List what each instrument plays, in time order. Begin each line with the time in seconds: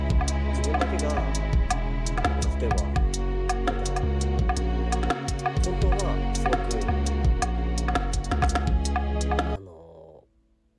Already playing: string section C#3 G#3 E4
0.10 808-style bass C#2, kick
0.21 low woodblock
0.28 closed hi-hat
0.64 closed hi-hat
0.74 low woodblock
0.81 snare
0.99 closed hi-hat
1.10 closed hi-hat
1.17 808-style bass G#1, low woodblock
1.35 closed hi-hat
1.53 kick
1.70 808-style bass E1, closed hi-hat, low woodblock
2.06 closed hi-hat
2.18 snare, low woodblock
2.25 808-style bass C#2, snare
2.42 kick, closed hi-hat
2.71 kick, low woodblock
2.78 closed hi-hat
2.96 808-style bass F#1, string section C#3 A#3 F#4, kick, low woodblock
3.14 closed hi-hat
3.49 closed hi-hat, low woodblock
3.67 snare
3.86 closed hi-hat
3.96 closed hi-hat, low woodblock
4.03 808-style bass C#2
4.21 closed hi-hat
4.39 808-style bass C2, kick
4.49 low woodblock
4.57 808-style bass A#1, closed hi-hat
4.92 closed hi-hat, low woodblock
5.03 snare
5.10 snare
5.28 kick, closed hi-hat
5.39 closed hi-hat
5.46 low woodblock
5.57 kick
5.64 808-style bass F#1, closed hi-hat
5.82 808-style bass F#1, kick
5.92 low woodblock
5.99 closed hi-hat
6.35 closed hi-hat
6.46 low woodblock
6.53 snare
6.71 closed hi-hat
6.81 closed hi-hat
6.88 808-style bass C#2, low woodblock
7.06 closed hi-hat
7.25 kick
7.42 808-style bass A#1, closed hi-hat, low woodblock
7.78 closed hi-hat
7.88 snare, low woodblock
7.95 808-style bass F#1, snare
8.13 kick, closed hi-hat
8.24 closed hi-hat
8.31 808-style bass C#2, snare
8.42 kick, snare, low woodblock
8.49 closed hi-hat
8.55 snare
8.67 808-style bass C#2, string section E3 C#4 G#4, synth texture D#5, kick
8.85 closed hi-hat
8.96 low woodblock
9.21 closed hi-hat
9.31 low woodblock
9.39 snare